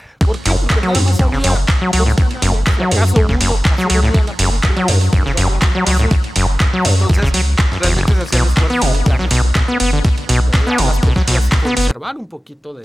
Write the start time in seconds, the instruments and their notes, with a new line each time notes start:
0.21 acid bass F#2, kick, ride
0.34 ride
0.45 sub bass F#1, acid bass F#2, open hi-hat, ride
0.70 acid bass F#2, kick, snare, clap, ride
0.83 acid bass F#3, ride
0.95 acid bass F#2, sub bass F#2, open hi-hat, ride
1.08 ride
1.19 acid bass F#2, kick, ride
1.32 sub bass F#1, acid bass C#3, snare
1.44 sub bass F#1, acid bass F#2, open hi-hat, ride
1.68 kick, snare, clap, ride
1.81 acid bass F#3
1.93 sub bass C#2, acid bass F#3, open hi-hat, ride
2.06 acid bass A2
2.18 acid bass F#2, kick, ride
2.31 ride
2.42 sub bass F#1, acid bass F#2, open hi-hat, ride
2.67 acid bass F#2, kick, snare, clap, ride
2.80 acid bass F#3
2.91 acid bass F#2, sub bass F#2, open hi-hat, ride
3.16 acid bass F#2, kick, ride
3.29 sub bass F#1, acid bass C#3, kick, snare
3.41 sub bass F#1, acid bass F#2, open hi-hat, ride
3.65 kick, snare, clap, ride
3.78 acid bass F#3, snare
3.90 sub bass C#2, acid bass F#3, open hi-hat, ride
4.03 acid bass A2, snare
4.14 acid bass F#2, kick, ride
4.27 ride
4.39 sub bass F#1, acid bass F#2, open hi-hat, ride
4.63 acid bass F#2, kick, snare, clap, ride
4.76 acid bass F#3, ride
4.88 sub bass F#2, acid bass F#2, open hi-hat, ride
5.01 ride
5.13 acid bass F#2, kick, ride
5.26 sub bass F#1, acid bass C#3, snare
5.37 sub bass F#1, acid bass F#2, open hi-hat, ride
5.62 kick, snare, clap, ride
5.75 acid bass F#3
5.86 sub bass C#2, acid bass F#3, open hi-hat, ride
5.99 acid bass A2
6.11 acid bass F#2, kick, ride
6.24 ride
6.36 sub bass F#1, acid bass F#2, open hi-hat, ride
6.60 acid bass F#2, kick, snare, clap, ride
6.73 acid bass F#3
6.85 sub bass F#2, acid bass F#2, open hi-hat, ride
7.09 acid bass F#2, kick, ride
7.22 sub bass F#1, acid bass C#3, kick, snare
7.34 sub bass C#2, acid bass F#3, open hi-hat, ride
7.59 kick, snare, clap, ride
7.72 acid bass F#2, snare
7.83 sub bass F#1, acid bass E2, open hi-hat, ride
7.96 acid bass F#1, snare
8.08 acid bass B2, kick, ride
8.21 ride
8.32 sub bass B1, acid bass B2, open hi-hat, ride
8.57 acid bass B2, kick, snare, clap, ride
8.70 acid bass B3, ride
8.82 sub bass F#1, acid bass B2, open hi-hat, ride
8.95 ride
9.06 acid bass B2, kick, ride
9.19 sub bass B1, acid bass F#3, snare
9.31 sub bass B1, acid bass B2, open hi-hat, ride
9.55 acid bass B2, kick, snare, clap, ride
9.68 acid bass B3
9.80 sub bass F#1, acid bass B3, open hi-hat, ride
9.93 acid bass D3
10.04 acid bass B2, kick, ride
10.18 ride
10.29 sub bass B1, acid bass B2, open hi-hat, ride
10.54 acid bass B2, kick, snare, clap, ride
10.67 acid bass B3
10.78 sub bass F#1, acid bass B2, open hi-hat, ride
11.03 acid bass B2, kick, ride
11.16 sub bass B1, acid bass F#3, kick, snare
11.27 sub bass B1, acid bass B2, open hi-hat, ride
11.52 acid bass B2, kick, snare, clap, ride
11.65 acid bass B3, snare
11.77 sub bass F#1, acid bass B3, open hi-hat, ride